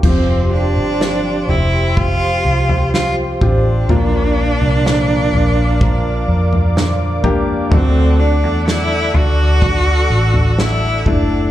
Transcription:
0.03 F1 F3 C4 F4 G4 C5 G5 C6, kick, floor tom, crash
0.51 C4 D4 F4 G4
0.76 G1
1.00 F3 C4 F4 G4, snare
1.49 F1 C4 E4 G4, floor tom
1.97 F3 C4 F4 G4, kick
2.45 C2
2.69 floor tom
2.93 F3 C4 F4 G4, snare
3.41 A1 C4 D4 F4 G4, kick, floor tom
3.88 A#1 A#2 D3 F3 A#3 D4 F4 A#4 D5 F5 D6, floor tom
4.37 F3 A#3 D4 A#4
4.62 C2
4.85 A#2 D3 F3 A#3 D4 A#4, snare
5.33 A#1 F3 A#3 D4 A#4, floor tom
5.81 F3 A#3 D4 A#4, kick
6.28 F2
6.53 floor tom
6.76 A#2 D3 F3 A#3 D4 A#4, snare
7.23 F3 A#3 D4 G4 A#4, kick, floor tom
7.70 D2 D3 A3 C4 D4 F#4 A4 F#5, kick, floor tom
8.19 D4 F#4 A4
8.43 E2
8.67 D3 A3 D4 E4 F#4 A4, snare
9.14 D2 D4 F#4 A4, floor tom
9.62 A3 D4 F#4 A4 E6, kick, floor tom
10.10 A1
10.34 floor tom
10.57 D3 A3 D4 E4 F#4 A4, snare
11.05 F#1 A3 D4 E4 F#4 A4, kick, floor tom

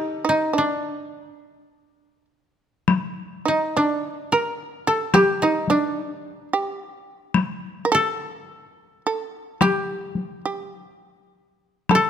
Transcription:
Already playing: D#4 G4 A4 A#4 D#5
0.25 D#4
0.29 D#4
0.53 D4
0.58 D4
2.88 taiko rim, taiko high
3.45 D#4
3.77 D4
4.32 A#4
4.87 A4
5.14 G4, taiko rim, taiko high
5.42 D#4
5.68 D4, taiko high
6.53 G4
7.34 taiko rim, taiko high
7.85 A#4
7.92 A4
9.07 A4
9.61 G4, taiko rim, taiko high
10.15 taiko high
10.45 G4
11.89 A4, taiko rim, taiko high
11.95 A4

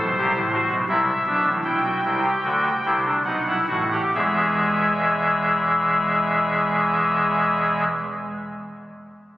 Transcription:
Already playing: C5
0.00 B1 B2
0.18 C2 C3 G4
0.36 A1 A2
0.54 F#4
0.71 B1 B2
0.88 C2 C3 E4 E5
1.26 B1 B2 D4
1.45 A1 A2
1.64 B1 B2 E4 G5
1.85 F#4
2.05 C2 C3 E4
2.24 G4
2.44 D2 D3 F#4
2.85 C2 C3 E4
3.04 D4
3.25 B1 B2 D#4 F#5
3.47 E4
3.68 A1 A2 F#4
3.91 G4
4.14 E1 E2 E3 G#3 G#4 E5

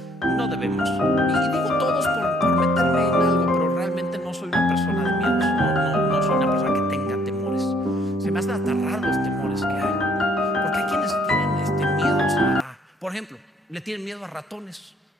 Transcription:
Already playing: D#3 G3 G4
0.22 C2 G5 G6
0.63 G2
0.79 F5 F6
0.99 D#3 C4 G4 D#5 D#6
1.17 G5 G6
1.34 F5 F6
1.53 D#5 D#6
1.70 D5 D6
1.88 D#5 D#6
2.05 F5 F6
2.22 D#5 D#6
2.41 F2 D5 D6
2.58 C5 C6
2.76 C3 F5 F6
2.94 D#5 D#6
3.13 F3 C4 G#4 D5 D6
3.48 C5 C6
4.53 F2 G#5 G#6
4.90 G3
5.05 G5 G6
5.23 B3 G4 F5 F6
5.41 G#5 G#6
5.58 D#2 G5 G6
5.76 F5 F6
5.94 G3 D#5 D#6
6.11 D5 D6
6.29 C4 G4 C5 C6
6.47 D#5 D#6
6.66 G2 D5 D6
7.06 G3
7.46 C4 G4
7.85 G2
8.24 G3
8.64 B3 G4
9.03 C2 G5 G6
9.43 G2
9.62 F5 F6
9.82 G3 D#4 G4 D#5 D#6
10.00 G5 G6
10.20 F5 F6
10.37 D#5 D#6
10.55 G5 G6
10.73 F5 F6
10.91 D#5 D#6
11.10 D#5 D#6
11.29 G1 B5 B6
11.67 G3
11.82 G5 G6
12.02 D4 F4 F5 F6
12.19 G#5 G#6
12.37 C2 G5 G6
12.55 F5 F6

